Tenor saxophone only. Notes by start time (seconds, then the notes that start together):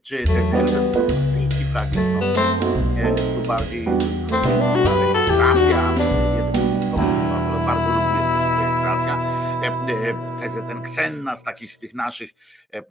0.28 A3
0.54 B3
0.71 B3
1.96 A3
2.21 B3
2.37 C4
4.32 C4
4.48 B3
4.61 D4
4.75 F#4
4.88 B4
5.14 A4
5.30 G4
5.56 F#4
5.72 E4
5.99 D4
6.98 E4